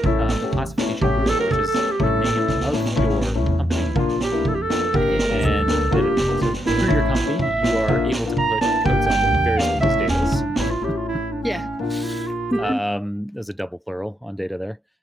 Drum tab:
SD |--o---o-|--o---o-|--o-oooo|-oo---o-|
BD |o---o---|o---o---|o---o---|o---o---|

SD |-oo---o-|--o---o-|--o-oooo|--o---o-|
BD |o---o---|o---o---|o---o---|o---o---|

SD |--o---o-|--o---o-|--o---o-|--------|
BD |o---o---|o---o---|o---o---|--------|

SD |--------|
BD |--------|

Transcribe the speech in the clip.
um, the classification guru, which is the name of your company. And that it, so through your company, you are able to put coats on various people's datas. yeah. um, there's a double plural on data there.